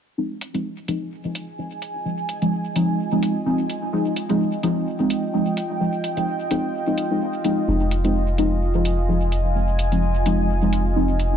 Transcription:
0.18 synth stab F3 G#3 C4 D#4, ambient pad F4 D#5 G#5
0.41 closed hi-hat
0.54 synth stab F3 G#3 C4 D#4, closed hi-hat
0.88 synth stab F3 G#3 C4 D#4, closed hi-hat
1.25 synth stab F3 G#3 C4 D#4
1.35 closed hi-hat
1.59 synth stab F3 G#3 C4 D#4
1.82 closed hi-hat
2.05 synth stab F3 G#3 C4 D#4
2.29 closed hi-hat
2.42 synth stab F3 G#3 C4 D#4, closed hi-hat
2.76 synth stab F3 G#3 C4 D#4, closed hi-hat
3.12 synth stab F3 G#3 C4 D#4
3.23 closed hi-hat
3.46 synth stab F3 G#3 C4 D#4
3.70 closed hi-hat
3.93 synth stab F3 G#3 C4 D#4, ambient pad G5
4.16 closed hi-hat
4.29 synth stab F3 G#3 C4 D#4, closed hi-hat
4.63 synth stab F3 G#3 C4 D#4, closed hi-hat
5.00 synth stab F3 G#3 C4 D#4
5.10 closed hi-hat
5.34 synth stab F3 G#3 C4 D#4
5.57 closed hi-hat
5.80 synth stab F3 G#3 C4 D#4
6.04 closed hi-hat
6.17 synth stab F3 G#3 C4 D#4, closed hi-hat
6.51 synth stab F3 G#3 C4 D#4, closed hi-hat
6.87 synth stab F3 G#3 C4 D#4
6.98 closed hi-hat
7.11 synth stab F3 G#3 C4 D#4
7.45 synth stab F3 G#3 C4 D#4, closed hi-hat
7.68 sub bass F1, synth stab F3 G#3 C4 D#4, ambient pad G#5
7.91 closed hi-hat
8.04 synth stab F3 G#3 C4 D#4, closed hi-hat
8.38 synth stab F3 G#3 C4 D#4, closed hi-hat
8.75 synth stab F3 G#3 C4 D#4
8.85 closed hi-hat
9.09 synth stab F3 G#3 C4 D#4
9.32 closed hi-hat
9.55 synth stab F3 G#3 C4 D#4
9.79 closed hi-hat
9.92 synth stab F3 G#3 C4 D#4, closed hi-hat
10.26 synth stab F3 G#3 C4 D#4, closed hi-hat
10.62 synth stab F3 G#3 C4 D#4
10.73 closed hi-hat
10.96 synth stab F3 G#3 C4 D#4
11.20 closed hi-hat

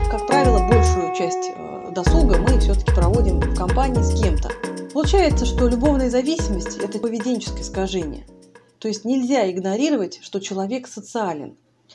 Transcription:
Already playing: clean electric guitar G#4
0.04 shaker
0.18 shaker
0.31 fm electric piano D#3 A#3 C#4 F#4, clean electric guitar F#4, cross-stick, shaker
0.44 kick, shaker
0.57 shaker
0.71 808-style bass D#2, clean electric guitar F#4, cross-stick, shaker
0.86 shaker
2.06 808-style bass E1, fm electric piano E3 B3 D#4 G#4, kick, cross-stick, shaker
2.20 shaker
2.33 cross-stick, shaker
2.47 808-style bass G#1, fm electric piano E3 B3 D#4 G#4, cross-stick, shaker
2.61 shaker
2.74 shaker
2.88 808-style bass B1, cross-stick, shaker
3.02 mid tom, shaker
3.14 808-style bass C#2, fm electric piano E3 B3 C#4 G#4, kick, shaker
3.28 shaker
3.42 kick, cross-stick, shaker
3.55 shaker
3.69 kick, cross-stick, shaker
3.83 fm electric piano E3 B3 C#4 G#4, shaker
3.95 808-style bass D#2, fm electric piano F#3 C#4 D#4 A#4, shaker
4.10 shaker
4.23 kick, cross-stick, shaker
4.37 shaker
4.50 cross-stick, shaker
4.63 fm electric piano F#3 C#4 D#4 A#4, cross-stick, shaker
4.77 shaker
4.90 shaker
5.04 808-style bass A#1, kick, cross-stick, shaker
5.18 shaker
5.30 808-style bass B1, fm electric piano F#3 B3 D#4 A#4, kick, shaker
5.45 shaker
5.58 kick, cross-stick, shaker
5.71 808-style bass F#1, shaker
5.85 kick, cross-stick, shaker
5.99 shaker
6.11 shaker
6.26 shaker
6.39 fm electric piano G#3 D#4 E4 B4, kick, cross-stick, shaker
6.53 shaker
6.66 cross-stick, shaker
6.80 fm electric piano G#3 D#4 E4 B4, cross-stick, shaker
6.93 shaker
7.06 shaker
7.20 cross-stick, shaker
7.34 shaker
7.46 fm electric piano G#3 C#4 E4 B4, kick, shaker
7.61 shaker
7.74 kick, cross-stick, shaker
7.87 shaker
8.01 kick, cross-stick, shaker
8.15 shaker
8.27 fm electric piano F#3 C#4 D#4 A#4, shaker
8.42 shaker
8.55 cross-stick, shaker
8.69 shaker
8.83 shaker
8.96 fm electric piano F#3 C#4 D#4 A#4, cross-stick, shaker
9.09 shaker
9.22 shaker
9.36 cross-stick, shaker
9.50 shaker
9.62 fm electric piano F#3 B3 D#4 A#4, shaker
9.77 shaker
9.91 cross-stick, shaker
10.03 shaker
10.17 high tom, shaker
10.31 shaker
10.43 fm electric piano F#3 B3 D#4 A#4, mid tom, shaker
10.58 floor tom, shaker

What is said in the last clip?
Как правило, большую часть э, досуга мы все-таки проводим в компании с кем-то. Получается, что любовная зависимость– это поведенческое искажение. То есть нельзя игнорировать, что человек социален–